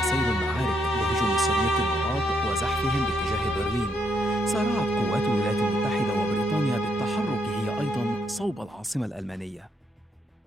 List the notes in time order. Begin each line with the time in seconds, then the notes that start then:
Already playing: D#2 F#4 F#5 A#5
0.55 G4 G5 A#5
2.14 G4 G5
3.91 G#2 G#4 B4 G#5